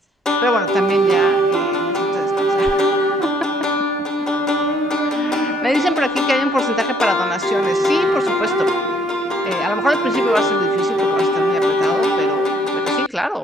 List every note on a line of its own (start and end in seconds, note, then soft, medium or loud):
0.26 0.60 G3 loud
0.26 0.60 D4 loud
0.68 0.85 G3 medium
0.68 0.85 D4 medium
0.68 1.56 G4 loud
0.89 1.06 G3 medium
0.89 1.06 D4 medium
1.10 1.44 G3 medium
1.10 1.44 D4 medium
1.52 1.69 G3 medium
1.52 1.70 D4 medium
1.52 1.98 F4 medium
1.73 1.90 G3 medium
1.73 1.91 D4 medium
1.95 2.29 G3 medium
1.95 2.29 D4 medium
1.95 3.26 G4 medium
2.37 2.54 G3 medium
2.37 2.54 D4 medium
2.58 2.75 G3 medium
2.58 2.76 D4 medium
2.79 3.13 G3 medium
2.79 3.13 D4 loud
3.22 3.38 G3 medium
3.22 3.39 D4 medium
3.22 3.65 D4 medium
3.43 3.60 G3 medium
3.43 3.60 D4 medium
3.63 3.97 G3 medium
3.63 3.97 D4 loud
3.68 4.70 D4 medium
4.05 4.22 G3 medium
4.05 4.23 D4 medium
4.26 4.43 G3 medium
4.26 4.44 D4 medium
4.47 4.81 G3 medium
4.47 4.82 D4 medium
4.70 4.98 D#4 medium
4.91 5.07 G3 medium
4.91 5.07 D4 medium
4.98 5.28 D4 medium
5.11 5.28 G3 medium
5.11 5.28 D4 medium
5.28 5.66 G3 loud
5.28 5.55 D#4 medium
5.33 5.66 D4 loud
5.55 6.56 D4 medium
5.74 5.91 G3 medium
5.74 5.91 D4 medium
5.96 6.12 G3 medium
5.96 6.13 D4 medium
6.16 6.50 G3 loud
6.16 6.50 D4 loud
6.58 6.75 G3 medium
6.58 6.75 D4 medium
6.80 6.96 G3 medium
6.80 6.97 D4 medium
7.00 7.34 A#3 loud
7.00 7.34 F4 loud
7.42 7.59 A#3 medium
7.42 7.59 F4 medium
7.42 8.28 G4 loud
7.63 7.80 A#3 medium
7.63 7.81 F4 medium
7.84 8.18 A#3 medium
7.84 8.18 F4 loud
8.27 8.43 A#3 medium
8.27 8.48 F4 medium
8.27 8.44 F4 medium
8.46 8.64 A#3 medium
8.46 8.64 F4 medium
8.46 8.69 G4 loud
8.67 9.01 A#3 medium
8.67 8.88 F4 medium
8.67 9.02 F4 medium
8.88 9.33 F4 medium
9.09 9.26 A#3 medium
9.09 9.27 F4 medium
9.30 9.48 A#3 medium
9.30 9.48 F4 medium
9.30 9.45 G4 medium
9.46 9.54 G4 medium
9.51 9.85 A#3 medium
9.51 9.86 F4 loud
9.51 10.16 F4 medium
9.93 10.10 A#3 medium
9.93 10.11 F4 medium
10.14 10.31 A#3 medium
10.14 10.32 F4 medium
10.14 10.28 G4 medium
10.29 10.36 A#4 medium
10.35 10.69 G3 medium
10.35 10.70 D4 loud
10.35 13.06 G4 medium
10.78 10.95 G3 medium
10.78 10.95 D4 medium
10.98 11.15 G3 medium
10.98 11.16 D4 medium
11.19 11.53 G3 medium
11.19 11.54 D4 medium
11.62 11.78 G3 medium
11.62 11.79 D4 medium
11.83 11.99 G3 medium
11.83 12.00 D4 medium
12.03 12.37 G3 medium
12.03 12.37 D4 loud
12.45 12.62 G3 medium
12.45 12.63 D4 medium
12.66 12.83 G3 medium
12.66 12.84 D4 medium
12.86 13.06 G3 loud
12.86 13.06 D4 loud